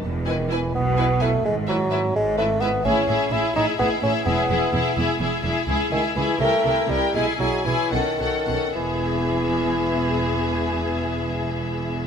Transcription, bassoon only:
\new Staff \with { instrumentName = "Bassoon" } { \clef bass \time 6/8 \key e \major \tempo 4. = 83 r8 dis8 e8 b4 a8 | gis8 fis4 gis8 a8 b8 | cis'4 e'8 dis'8 b8 cis'8 | b4. r4. |
r8 dis8 e8 a4 g8 | gis8 fis8 e8 dis4. | e2.~ | e2. | }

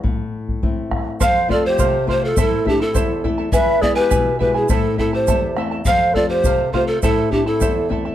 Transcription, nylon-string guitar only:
\new Staff \with { instrumentName = "Nylon-string guitar" } { \time 2/4 \key a \minor \tempo 4 = 103 a,4 <a c' e'>4 | f,8 <a c' f'>8 c8 <a c' f'>8 | a,8 <a c' e'>8 e,8 <a c' e'>8 | e,8 <gis b e'>8 b,8 <gis b e'>8 |
a,8 <a c' e'>8 e,8 <a c' e'>8 | f,8 <a c' f'>8 c8 <a c' f'>8 | a,8 <a c' e'>8 e,8 <a c' e'>8 | }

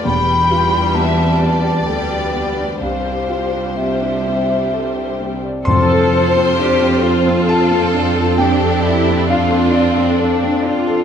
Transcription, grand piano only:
\new Staff \with { instrumentName = "Grand piano" } { \time 3/4 \key f \lydian \tempo 4 = 66 << { r2. | r2. | c'''2 a''4 | g''4 f''4. r8 | } \\ { e,16 g'16 f'16 g'16 b16 c'16 b16 g'16 a'16 g'16 b16 d''16 | c,16 g'16 f'16 g'16 c'16 d'16 c'16 g'16 a'16 g'16 c'16 d''16 | f,16 a'16 c''16 c'16 d'16 c'16 c''16 c'16 a'16 c'16 d'16 a'16 | f,16 a'16 d''16 c'16 d'16 c'16 d''16 c'16 a'16 c'16 d'16 a'16 | } >> }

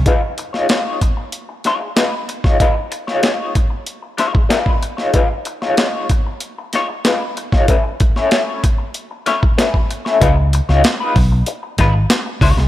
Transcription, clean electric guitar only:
\new Staff \with { instrumentName = "Clean electric guitar" } { \time 4/4 \key des \mixolydian \tempo 4 = 94 <aes ees' f' ces''>16 r8 <aes ees' f' des''>16 <aes ees' f' des''>8 r4 <aes ees' f' des''>16 r16 <aes ees' f' ces''>16 r8 <aes ees' f' des''>16 | <aes ees' f' ces''>16 r8 <aes ees' f' des''>16 <aes ees' f' des''>8 r4 <aes ees' f' des''>16 r16 <aes ees' f' ces''>16 r8 <aes ees' f' des''>16 | <aes ees' f' ces''>16 r8 <aes ees' f' des''>16 <aes ees' f' des''>8 r4 <aes ees' f' des''>16 r16 <aes ees' f' ces''>16 r8 <aes ees' f' des''>16 | <a des' fes' ces''>16 r8 <a des' fes' des''>16 <a des' fes' des''>8 r4 <a des' fes' des''>16 r16 <a des' fes' ces''>16 r8 <a des' fes' des''>16 |
<aes ees' f' ces''>16 r8 <aes ees' f' des''>16 r16 <aes ees' f' ces''>16 r4 <aes ees' f' ces''>16 r8. <aes ees' f' des''>16 r16 | }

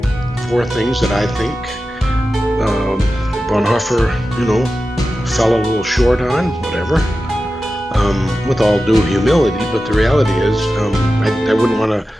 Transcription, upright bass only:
\new Staff \with { instrumentName = "Upright bass" } { \clef bass \time 6/8 \key b \mixolydian \tempo 4. = 61 b,,4. b,,8 r4 | a,,4. a,,8 r4 | b,,4. b,,8 r4 | e,4. e,8 r4 |
b,,4. b,,8 r4 | a,,4. a,,8 r4 | }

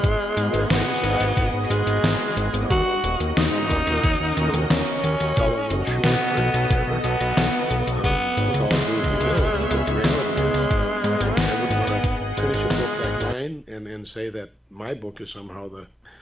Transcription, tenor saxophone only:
\new Staff \with { instrumentName = "Tenor saxophone" } { \time 4/4 \key gis \phrygian \tempo 4 = 90 gis4 b4. gis4. | fis'4 dis'2 cis'4~ | cis'4 b4. b4. | b4 gis2 gis4~ |
gis4 b4. gis4. | }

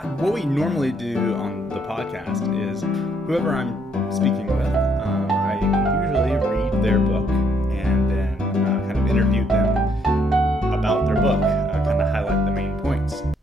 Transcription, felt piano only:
\new Staff \with { instrumentName = "Felt piano" } { \time 4/4 \key c \major \tempo 4 = 108 r1 | r1 | c''8 e''4 a''8. g''16 f''8 e''16 d''16 c''8~ | c''2~ c''8 r4. |
r4 e''16 e''16 g''8 a''8 fis''4 e''8 | f''16 f''16 e''8. d''16 e''8 f''4 r4 | }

